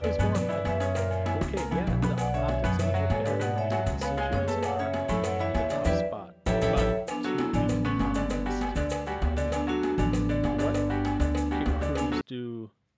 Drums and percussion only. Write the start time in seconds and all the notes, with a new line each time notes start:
0.04 cowbell, high conga, low timbale, low agogo, maracas
0.19 high conga, low conga, low agogo, maracas
0.35 cowbell, high conga, low conga, maracas
0.50 high conga, low agogo, maracas
0.65 cowbell, high conga, low timbale, low agogo, maracas
0.80 cowbell, high conga, low agogo, maracas
0.95 cowbell, high conga, maracas
1.11 high conga, low agogo, maracas
1.26 cowbell, high conga, low timbale, low agogo, maracas
1.41 cowbell, high bongo, high conga, maracas
1.57 cowbell, low agogo, maracas
1.71 low bongo, low conga, low agogo, maracas
1.87 cowbell, low conga, low timbale, maracas
2.02 low bongo, low conga, low agogo, maracas
2.18 cowbell, high conga, low agogo, maracas
2.34 maracas
2.48 cowbell, high conga, low timbale, low agogo, maracas
2.64 high conga, low conga, low agogo, maracas
2.79 cowbell, high conga, low conga, maracas
2.95 high conga, low agogo, maracas
3.10 cowbell, high conga, low timbale, low agogo, maracas
3.26 cowbell, high conga, low agogo, maracas
3.41 cowbell, high conga, maracas
3.56 high conga, low agogo, maracas
3.70 cowbell, high conga, low timbale, low agogo, maracas
3.87 cowbell, high conga, maracas
4.01 cowbell, low agogo, maracas
4.17 high conga, low agogo, maracas
4.32 cowbell, high conga, low timbale, maracas
4.48 high conga, low agogo, maracas
4.63 cowbell, high conga, low agogo, maracas
4.78 high conga, maracas
4.94 cowbell, high conga, low timbale, low agogo, maracas
5.08 high conga, low conga, low agogo, maracas
5.24 cowbell, high conga, maracas
5.39 high conga, low agogo, maracas
5.54 cowbell, high conga, low timbale, low agogo, maracas
5.69 cowbell, high conga, low agogo, maracas
5.85 cowbell, low conga, high timbale, maracas
6.46 cowbell, low conga, high timbale, maracas
6.62 cowbell, low conga, high timbale, maracas
6.77 cowbell, low conga, high timbale, maracas
7.08 cowbell, high conga, low agogo, maracas
7.23 high conga, maracas
7.38 cowbell, high conga, low timbale, low agogo, maracas
7.54 high conga, low conga, low agogo, maracas
7.69 cowbell, high conga, low conga, maracas
7.84 high conga, low agogo, maracas
7.99 cowbell, high conga, low timbale, low agogo, maracas
8.14 cowbell, high conga, low agogo, maracas
8.30 cowbell, high conga, maracas
8.45 high conga, low agogo, maracas
8.61 cowbell, high conga, low timbale, low agogo, maracas
8.76 cowbell, high conga, maracas
8.90 cowbell, high conga, low agogo, maracas
9.06 high conga, low agogo, maracas
9.21 cowbell, high conga, low timbale, maracas
9.37 high conga, low agogo, maracas
9.52 cowbell, high conga, low agogo, maracas
9.68 high conga, maracas
9.83 cowbell, high conga, low timbale, low agogo, maracas
9.98 high conga, low conga, low agogo, maracas
10.13 cowbell, high conga, low conga, maracas
10.28 high conga, low agogo, maracas
10.44 cowbell, high conga, low timbale, low agogo, maracas
10.58 cowbell, high conga, low agogo, maracas
10.74 cowbell, high conga, maracas
10.90 high conga, low agogo, maracas
11.05 cowbell, high conga, low timbale, low agogo, maracas
11.20 cowbell, high conga, maracas
11.35 cowbell, high conga, low agogo, maracas
11.51 high conga, low agogo, maracas
11.66 cowbell, high conga, low timbale, maracas
11.81 high conga, low agogo, maracas
11.95 cowbell, high conga, low agogo, maracas
12.13 maracas